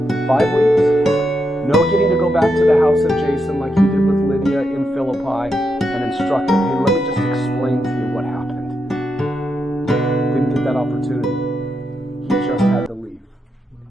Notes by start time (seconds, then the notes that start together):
Already playing: B2 D4 A4
0.09 F#4
0.40 A4
0.77 D4 F#4
1.05 D3 C#5
1.73 E2 B4
2.42 A4
3.09 G4
3.77 G3
4.45 C#4 C#5
5.13 C#5
5.52 G4
5.81 F#4
6.19 C#4
6.48 G3 A#4
6.87 B4
7.16 B2 D4 F#4
7.84 F#4
8.90 D4 F#4
9.19 D3
9.87 B2 D3 D4 F#4 B4
10.56 D4
11.23 B4
12.30 D4 F#4 B4
12.58 B2 G3 E4 B4